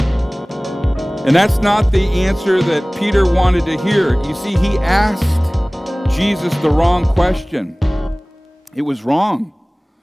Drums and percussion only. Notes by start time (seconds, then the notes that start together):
0.00 snare, closed hi-hat
0.19 closed hi-hat
0.32 closed hi-hat
0.51 closed hi-hat
0.64 closed hi-hat
0.84 kick
0.99 closed hi-hat
1.18 closed hi-hat
1.30 snare, closed hi-hat
1.49 kick
1.63 closed hi-hat
1.82 kick, closed hi-hat
1.95 kick, closed hi-hat
2.14 closed hi-hat
2.27 closed hi-hat
2.46 closed hi-hat
2.61 snare, closed hi-hat
2.80 closed hi-hat
2.93 closed hi-hat
3.12 closed hi-hat
3.25 closed hi-hat
3.45 kick
3.60 closed hi-hat
3.78 closed hi-hat
3.91 snare, closed hi-hat
4.10 kick
4.24 closed hi-hat
4.44 closed hi-hat
4.56 kick, closed hi-hat
4.75 closed hi-hat
4.88 closed hi-hat
5.07 closed hi-hat
5.22 snare, closed hi-hat
5.41 closed hi-hat
5.54 kick, closed hi-hat
5.73 closed hi-hat
5.86 closed hi-hat
6.05 kick
6.21 closed hi-hat
6.39 snare, closed hi-hat
6.52 snare, closed hi-hat
6.71 kick, closed hi-hat
6.84 kick, closed hi-hat
7.03 kick, closed hi-hat
7.17 kick, snare
7.82 kick, snare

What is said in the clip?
And that's not the answer that Peter wanted to hear. You see, he asked Jesus the wrong question. It was wrong